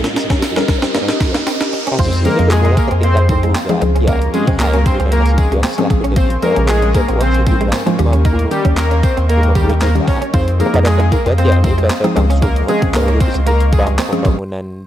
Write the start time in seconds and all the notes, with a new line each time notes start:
Already playing: G3 C#4 D#4 G4 A#4 D#5, riser
0.04 snare, closed hi-hat
0.16 muted clean electric guitar stroke, snare, closed hi-hat, tambourine
0.30 C#4, kick, snare, closed hi-hat
0.42 snare, closed hi-hat, tambourine
0.56 G3 C#4 D#4 A#4, snare, closed hi-hat
0.68 G3 C#4 D#4 A#4, muted clean electric guitar stroke, kick, snare, closed hi-hat, tambourine
0.82 C4, snare, closed hi-hat
0.95 A#3, snare, closed hi-hat
1.08 snare, closed hi-hat
1.20 muted clean electric guitar stroke, kick, snare, closed hi-hat, tambourine
1.34 A#3, snare, closed hi-hat
1.47 C4, snare, closed hi-hat, tambourine
1.61 snare, closed hi-hat
1.73 muted clean electric guitar stroke, open hi-hat
1.87 C#4, closed hi-hat
1.99 F2 F3 G#3 C4 D#4 F4 G#4 C5 D#5 F5 C6, kick, closed hi-hat, crash, tambourine
2.13 closed hi-hat
2.25 F3 G#3 A#3 C4 D#4 G#4 A#4, muted clean electric guitar stroke, closed hi-hat, tambourine
2.39 F2 F3 G#3 C4 D#4 G#4, closed hi-hat
2.51 G#3 G#4, snare, clap, closed hi-hat, tambourine
2.65 D#4, closed hi-hat
2.77 A#3 A#4, muted clean electric guitar stroke, kick, closed hi-hat, tambourine
2.91 F2 C4, closed hi-hat
3.03 A#3 C4 C5, closed hi-hat
3.17 closed hi-hat
3.29 F3 G#3 C4 D#4 G#4 C5, muted clean electric guitar stroke, kick, closed hi-hat, tambourine
3.43 G#3, closed hi-hat
3.55 C4, snare, clap, closed hi-hat, tambourine
3.69 F3 G#3 C4 D#4 G#4, closed hi-hat
3.81 C#2 F3 G#3 C4 C#4 G#4 G#5 C#6, muted clean electric guitar stroke, closed hi-hat, tambourine
3.95 C#4, closed hi-hat
4.08 A#3 C#4 A#4, kick, closed hi-hat, tambourine
4.22 closed hi-hat
4.34 F3 G#3 C4 C#4 G#4, muted clean electric guitar stroke, closed hi-hat, tambourine
4.47 C#2 F3 G#3 C4 C#4 G#4, kick, closed hi-hat
4.59 A#3 A#4, snare, clap, closed hi-hat, tambourine
4.73 C#4, closed hi-hat
4.86 C4 C5, muted clean electric guitar stroke, kick, closed hi-hat, tambourine
4.99 C#2 C4, closed hi-hat
5.12 A#3 A#4, closed hi-hat, tambourine
5.26 closed hi-hat
5.38 F3 G#3 C4 C#4 D#4 G#4, muted clean electric guitar stroke, kick, closed hi-hat, tambourine
5.52 G#3, closed hi-hat
5.64 C4, snare, clap, closed hi-hat, tambourine
5.78 F3 G#3 C4 C#4 G#4, closed hi-hat
5.90 A#1 F3 G#3 A#3 C#4 G#4 A#4 G#5, muted clean electric guitar stroke, kick, closed hi-hat, tambourine
6.04 C#4, closed hi-hat
6.16 A#3 C4 C5, kick, closed hi-hat, tambourine
6.30 closed hi-hat
6.42 F3 G#3 A#3 C#4 G#4 A#4, muted clean electric guitar stroke, closed hi-hat, tambourine
6.56 A#1 F3 G#3 A#3 C#4 G#4, closed hi-hat
6.68 G#3 G#4, snare, clap, closed hi-hat, tambourine
6.82 C#4, closed hi-hat
6.95 A#3 A#4, muted clean electric guitar stroke, kick, closed hi-hat, tambourine
7.08 A#1 C4, closed hi-hat
7.21 A#3 C4 C5, closed hi-hat, tambourine
7.34 closed hi-hat
7.46 F3 G#3 A#3 C4 C#4 G#4 C5, muted clean electric guitar stroke, kick, closed hi-hat, tambourine
7.61 G#3, closed hi-hat
7.73 C4, snare, clap, closed hi-hat, tambourine
7.86 F3 G#3 A#3 C#4 F4, closed hi-hat
7.99 D#2 D#3 G3 A#3 C#4 G4 D#5 G5 C#6, muted clean electric guitar stroke, closed hi-hat, tambourine
8.13 C#4, closed hi-hat
8.25 A#3 D#4 A#4, kick, closed hi-hat, tambourine
8.39 closed hi-hat
8.51 D#3 G3 A#3 C#4 G4, muted clean electric guitar stroke, closed hi-hat, tambourine
8.64 D#2 D#3 G3 A#3 C#4 G4, kick, closed hi-hat
8.77 A#3 A#4, snare, clap, closed hi-hat, tambourine
8.91 C#4, closed hi-hat
9.03 C4 C5, muted clean electric guitar stroke, kick, closed hi-hat, tambourine
9.17 D#2 C4, closed hi-hat
9.29 A#3 A#4, closed hi-hat, tambourine
9.43 closed hi-hat
9.55 D#3 G3 A#3 C#4 G4, muted clean electric guitar stroke, kick, closed hi-hat, tambourine
9.69 A#3, closed hi-hat
9.81 A#3 C4 A#4, snare, clap, closed hi-hat, tambourine
9.95 D#3 G3 A#3 C#4 G4, closed hi-hat
10.08 C#4 C#5, muted clean electric guitar stroke, kick, open hi-hat, tambourine
10.21 C#4, closed hi-hat
10.33 F2 F3 G#3 C4 D#4 F4 G#4 C5 D#5 F5 D#6, kick, closed hi-hat, tambourine
10.48 closed hi-hat
10.59 F3 G#3 A#3 C4 D#4 G#4 A#4, muted clean electric guitar stroke, closed hi-hat, tambourine
10.73 F2 F3 G#3 C4 D#4 G#4, closed hi-hat
10.86 G#3 G#4, snare, clap, closed hi-hat, tambourine
11.00 D#4, closed hi-hat
11.12 A#3 A#4, muted clean electric guitar stroke, kick, closed hi-hat, tambourine
11.26 F2 C4, closed hi-hat
11.38 A#3 C4 C5, closed hi-hat, tambourine
11.52 closed hi-hat
11.64 F3 G#3 C4 D#4 G#4 C5, muted clean electric guitar stroke, kick, closed hi-hat, tambourine
11.78 G#3, closed hi-hat
11.90 C4, snare, clap, closed hi-hat, tambourine
12.04 F3 G#3 C4 D#4 G#4, closed hi-hat
12.16 C#2 F3 G#3 C4 C#4 G#4 C#6, muted clean electric guitar stroke, closed hi-hat, tambourine
12.30 C#4, closed hi-hat
12.42 A#3 C#4 A#4, kick, closed hi-hat, tambourine
12.56 closed hi-hat
12.68 F3 G#3 C4 C#4 G#4, muted clean electric guitar stroke, closed hi-hat, tambourine
12.82 C#2 F3 G#3 C4 C#4 G#4, kick, closed hi-hat
12.94 A#3 A#4, snare, clap, closed hi-hat, tambourine
13.08 C#4, closed hi-hat
13.20 C4 C5, muted clean electric guitar stroke, kick, closed hi-hat, tambourine
13.34 C#2 C4, closed hi-hat
13.46 A#3 A#4, closed hi-hat, tambourine
13.60 closed hi-hat
13.72 F3 G#3 C4 C#4 G#4, muted clean electric guitar stroke, kick, closed hi-hat, tambourine
13.86 G#3, closed hi-hat
13.99 C4, snare, clap, closed hi-hat, tambourine
14.12 F3 G#3 C4 C#4 G#4, closed hi-hat
14.25 A#1 F3 G#3 A#3 C#4 G#4 A#4, muted clean electric guitar stroke, kick, closed hi-hat, tambourine